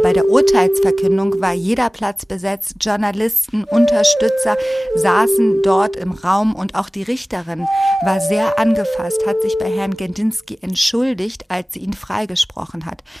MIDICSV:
0, 0, Header, 1, 2, 480
1, 0, Start_track
1, 0, Tempo, 500000
1, 10324, End_track
2, 0, Start_track
2, 0, Title_t, "Xiao"
2, 0, Program_c, 0, 77
2, 0, Note_on_c, 0, 69, 88
2, 104, Note_on_c, 0, 67, 82
2, 118, Note_off_c, 0, 69, 0
2, 1555, Note_off_c, 0, 67, 0
2, 3532, Note_on_c, 0, 74, 88
2, 4002, Note_on_c, 0, 72, 81
2, 4016, Note_off_c, 0, 74, 0
2, 4708, Note_on_c, 0, 69, 76
2, 4722, Note_off_c, 0, 72, 0
2, 4960, Note_on_c, 0, 67, 66
2, 4975, Note_off_c, 0, 69, 0
2, 5651, Note_off_c, 0, 67, 0
2, 7298, Note_on_c, 0, 79, 88
2, 7687, Note_on_c, 0, 77, 65
2, 7701, Note_off_c, 0, 79, 0
2, 7763, Note_on_c, 0, 74, 85
2, 7777, Note_off_c, 0, 77, 0
2, 8493, Note_on_c, 0, 72, 75
2, 8508, Note_off_c, 0, 74, 0
2, 8734, Note_on_c, 0, 69, 66
2, 8748, Note_off_c, 0, 72, 0
2, 9458, Note_off_c, 0, 69, 0
2, 10324, End_track
0, 0, End_of_file